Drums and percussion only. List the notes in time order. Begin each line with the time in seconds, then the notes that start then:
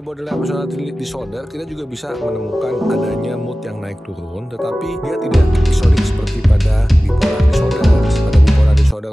5.34 kick, closed hi-hat
5.53 snare
5.66 closed hi-hat
5.83 kick, closed hi-hat
5.97 snare, closed hi-hat
6.27 closed hi-hat
6.44 kick
6.60 closed hi-hat
6.90 kick, closed hi-hat
7.22 snare, closed hi-hat
7.40 kick
7.53 closed hi-hat
7.71 closed hi-hat
7.84 kick, closed hi-hat
8.03 snare
8.16 closed hi-hat
8.33 kick, closed hi-hat
8.47 snare, closed hi-hat
8.77 closed hi-hat